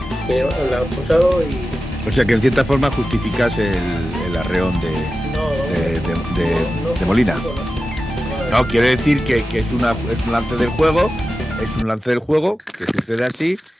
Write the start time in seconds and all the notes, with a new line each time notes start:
0.01 D2 A2 C6
0.09 A1 A2 E3 A3 A5, snare, crash
0.21 A2 E3 G5
0.28 E1 A2 E3 A5, crash
0.41 A2 E3
0.50 D1 D2 A2 D3 F5, kick, crash
0.70 D1 D2 A2, crash
0.82 D2 A2
0.90 D1 D2 A2, snare, crash
1.11 D1 D2 A2, kick, crash
1.22 D2 A2, kick
1.32 D1 D2 A2, kick, crash
1.43 D2 A2
1.52 D1 D2 A2, kick, crash
1.63 D2 A2
1.70 D1 D2 A2, snare, crash
1.82 D2 A2
1.91 D1 D2 A2, crash
2.03 D2 A2
2.12 D1 D2 A2, kick, crash
2.33 D2 A2, snare, crash
2.42 D2 A2
2.51 D1 D2 A2, snare, crash
2.72 A#1 D2 A2, kick, crash
2.83 D2 A2, kick
2.92 A1 A2 E3 A3 D6, kick, crash
3.03 A2 E3 C6
3.13 A1 A2 E3 D6, kick, crash
3.22 A2 E3 C6, snare
3.31 A1 A2 E3 A3 A5, snare, crash
3.42 A2 E3 G5
3.51 A1 A2 E3 A5, crash
3.62 A2 E3
3.72 D1 D2 A2 D3 F5, kick, crash
3.92 D1 D2 A2, crash
4.03 D2 A2
4.13 D1 D2 A2 C6, snare, crash
4.34 D1 D2 A2, kick, crash
4.44 D2 A2, kick
4.54 D1 D2 A2 A5, kick, crash
4.64 D2 A2
4.73 D1 D2 A2 C6, kick, crash
4.84 D2 A2
4.92 D1 D2 A2 A5, crash
4.97 snare
5.04 D2 A2
5.12 D1 D2 A2 G5, crash
5.24 D2 A2
5.33 D1 D2 A2 D5, kick, crash
5.55 D2 A2, snare, crash
5.65 D2 A2
5.74 D1 D2 A2, snare, crash
5.95 D1 D2 A2, kick, crash
6.05 D2 A2 D6, kick
6.15 D1 D2 A2, kick, crash
6.25 D2 A2 D6
6.34 G#1 D2 A2 C6, kick, crash
6.45 D2 A2 A5
6.54 A1 A2 E3 A3 A5, snare, crash
6.66 A2 E3
6.74 A1 A2 E3, crash
6.87 A2 E3
6.96 D1 D2 A2 D3, kick, crash
7.14 D1 D2 A2, crash
7.25 D2 A2
7.35 D1 D2 A2 D6, snare, crash
7.48 C6
7.56 D1 D2 A2 D6, kick, crash
7.66 D2 A2 C6, kick
7.76 D1 D2 A2, kick, crash
7.81 A5
7.86 D2 A2
7.91 C6
7.97 D1 D2 A2 A5, kick, crash
8.08 D2 A2 G5, snare
8.16 D1 D2 A2, snare, crash
8.21 A5
8.26 D2 A2
8.31 A2 G5
8.36 D1 D2, crash
8.41 F5
8.47 D2 A2
8.51 G5
8.57 D1 D2 A2 F5, kick, crash
8.71 D5
8.77 D2 A2 F5, crash
8.87 D2 A2
8.91 D5
8.96 D1 D2 A2, snare, crash
9.01 A4
9.18 G1 D2 A2, kick, crash
9.28 D2 A2, kick
9.38 A1 A2 E3 A3, kick, crash
9.49 A2 E3
9.58 A1 A2 E3, kick, crash
9.70 A2 E3, snare
9.78 A1 A2 E3 A3, snare, crash
9.90 A2 E3
9.97 C#2 A2 E3, crash
10.08 A2 E3
10.19 D1 D2 A2 D3, kick, crash
10.29 D6
10.38 D1 D2 A2 C6, snare, crash
10.49 D2 A2 D6
10.57 D1 D2 A2 C6, snare, crash
10.67 A5
10.78 D1 D2 A2 G#5, kick, crash
10.89 D2 A2 G5, kick
10.98 D1 D2 A2 A5, kick, crash
11.08 D2 A2 G#5
11.19 D1 D2 A2 G5, kick, crash
11.28 D2 A2 F5, snare
11.39 D1 D2 A2 D5, snare, crash
11.50 D2 A2 F5
11.58 D1 D2 A2 D5, crash
11.68 D2 A2
11.77 D1 D2 A2 D5, kick, crash